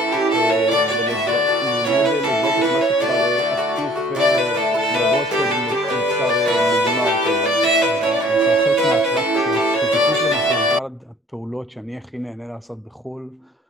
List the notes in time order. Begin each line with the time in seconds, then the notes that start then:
Already playing: A2 E3 C#4 E4 A4
0.11 A2 E3 C#4 E4 G4
0.31 A2 E3 C#4 A4
0.35 E4
0.50 C#4 E4 C#5
0.54 E3
0.68 A2 D3 D5
0.72 B3 F#4
0.88 B3 F#4 D5
0.93 D3
1.07 A2 D3 B3 E5
1.11 F#4
1.27 A2 D3 B3 F#4 D5
1.46 A2 D3 B3 F#4
1.66 D3 B3 F#4
1.84 A2 E3 C#4 E4 C#5
2.04 E3 C#4 E4 B4
2.23 A2 E3 C#4 E4 A4
2.43 A2 E3 C#4 E4 A4
2.61 A2 E3 C#4 B4
2.65 E4
2.81 E3 C#4 E4 C#5
3.00 A2 D3 A3 F#4 D5
3.20 D3 A3 F#4
3.37 A2 D3 A3 F#4
3.57 A2 D3 A3 F#4
3.76 A2 D3 A3 F#4
3.96 D3 A3 F#4
4.15 A2 D3 A3 E4 D5
4.19 D5
4.34 D3 A3 E4 B4
4.54 A2 D3 A3 E4 A4
4.72 A2 D3 A3 E4 A4
4.93 A2 D3 A3 E4 B4
5.11 D3 A3 E4 A4
5.31 G2 D3 B3 D4 G4
5.50 D3 B3 D4 A4
5.68 G2 D3 B3 D4 G4
5.83 C#5
5.88 G2 D3 B3 D4 B4
6.08 G2 D3 B3 D4
6.27 D3 B3 D4 D5
6.46 G2 E3 B3 E4 B4
6.66 E3 B3 E4 B4
6.85 G2 E3 B3 E4 A4
7.03 G2 E3 B3 E4 G4
7.23 G2 E3 B3 E4 B4
7.43 E3 B3 E4 D5
7.63 A2 E3 C#4 E4 E5
7.82 E3 C#4 E4 B4
8.01 A2 E3 C#4 E4 C#5
8.13 D5
8.20 A2 E3 C#4 E4 C#5
8.40 A2 E3 C#4 E4
8.59 E3 C#4 E4
8.77 A2 E3 C#4 E4 B4
8.91 C#5
8.97 E3 C#4 E4
9.04 B4
9.15 A2 E3 C#4 E4 A4
9.34 A2 E3 C#4 E4 G4
9.53 A2 E3 C#4 E4 A4
9.57 A4
9.73 E3 C#4 E4 C#5
9.92 A2 D3 B3 F#4 D5
10.10 D3 B3 F#4 D5
10.31 A2 D3 B3 F#4 E5
10.44 E5
10.50 A2 D3 B3 F#4 D5
10.69 A2 D3 B3 F#4